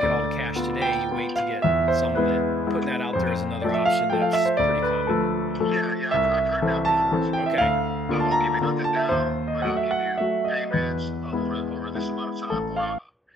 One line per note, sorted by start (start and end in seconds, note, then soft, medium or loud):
0.00 0.55 D2 medium
0.00 0.83 D5 medium
0.56 1.07 B3 soft
0.56 1.07 F4 soft
0.82 1.36 G5 medium
1.11 1.60 B3 soft
1.11 1.60 F4 soft
1.36 1.63 F5 medium
1.62 2.15 E2 soft
1.62 1.89 E5 medium
1.88 2.15 C5 medium
2.15 2.64 G#3 soft
2.15 2.64 B3 soft
2.15 2.64 E4 soft
2.15 3.14 B4 medium
2.67 3.11 G#3 soft
2.67 3.11 B3 soft
2.67 3.11 E4 soft
3.13 3.62 F2 medium
3.13 3.63 C5 medium
3.62 4.08 F3 soft
3.62 4.09 A3 soft
3.62 4.09 A4 soft
3.62 3.75 D5 soft
3.74 3.87 E5 medium
3.86 4.11 F5 medium
4.10 4.55 F3 soft
4.10 4.56 A3 soft
4.10 4.56 A4 soft
4.10 4.23 G5 medium
4.22 4.35 F5 medium
4.33 4.46 E5 medium
4.46 4.58 C5 medium
4.57 5.08 D2 medium
4.57 4.82 D5 medium
4.82 5.09 B4 medium
5.07 5.55 F3 soft
5.07 5.56 A3 soft
5.07 5.59 A4 medium
5.60 6.09 F3 soft
5.60 6.09 A3 soft
5.60 6.09 A4 soft
6.11 6.61 C2 soft
6.11 6.86 E5 medium
6.62 7.08 E3 soft
6.62 7.08 C4 soft
6.62 7.08 A4 soft
6.85 7.35 A5 medium
7.12 7.55 E3 soft
7.12 7.56 C4 soft
7.12 7.56 A4 soft
7.33 7.46 G5 medium
7.46 7.59 E5 medium
7.58 8.07 D2 medium
7.58 8.20 F5 medium
8.09 8.57 D3 soft
8.09 8.57 A#3 soft
8.09 8.57 F4 soft
8.20 8.33 A5 medium
8.31 8.84 A#5 medium
8.61 9.06 D3 soft
8.61 9.07 A#3 soft
8.61 9.07 F4 soft
8.84 8.97 A5 medium
8.96 9.09 E5 medium
9.09 9.62 D#2 soft
9.09 9.48 C5 medium
9.47 9.62 D#5 soft
9.62 10.15 F#3 soft
9.62 10.15 A3 soft
9.62 10.16 F#4 soft
9.62 9.77 F#5 medium
9.77 9.91 E5 medium
9.91 10.18 F#5 medium
10.17 10.70 F#3 soft
10.17 10.70 A3 soft
10.17 10.70 F#4 soft
10.17 10.45 E5 medium
10.44 10.72 D#5 soft
10.71 11.31 E2 soft
10.71 11.93 B4 soft
11.33 11.90 G#3 soft
11.33 11.90 B3 soft
11.33 11.91 E4 soft
11.95 12.48 G#3 soft
11.95 12.49 B3 soft
11.95 12.48 E4 soft
12.50 12.99 A1 soft
12.50 12.77 A4 soft
12.76 12.99 F5 medium